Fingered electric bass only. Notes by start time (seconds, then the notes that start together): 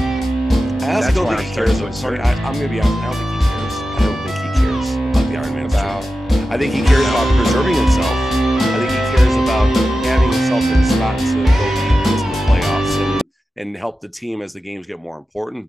Already playing: C2
0.21 C2
0.51 G1
0.79 G2
1.09 G1
1.37 G1
1.66 G1
1.95 G1
2.24 A1
2.53 A1
2.83 A1
3.10 A1
3.41 G1
3.68 D2
3.99 E2
4.26 G2
4.56 C2
4.84 C2
5.14 G1
5.43 F#1
5.72 G1
6.00 G1
6.30 G1
6.58 D2
6.87 C2
7.15 C2
7.44 C2
7.73 C2
8.02 C2
8.31 C2
8.59 A2
8.88 G1
9.17 C2
9.46 C2
9.74 C2
10.03 C2
10.32 C3
10.60 E2
10.89 C2
11.18 F#1
11.47 G1
11.75 G1
12.04 G1
12.32 G1
12.61 G1
12.90 G1